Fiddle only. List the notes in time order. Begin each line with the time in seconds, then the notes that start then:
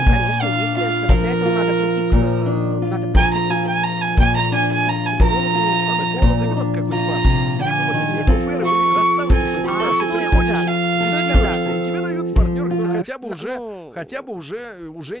Already playing: G#5
0.41 F5
0.77 F5
1.10 A#4
3.16 G#5
3.33 A#5
3.51 G#5
3.67 G#5
3.84 A#5
4.01 G#5
4.19 G#5
4.36 A#5
4.54 G#5
4.72 G#5
4.89 A#5
5.06 G#5
5.24 A#5
6.93 A#5
7.61 G#5
8.65 C#6
9.32 G#5
9.67 C#6
10.00 G#5
10.67 F5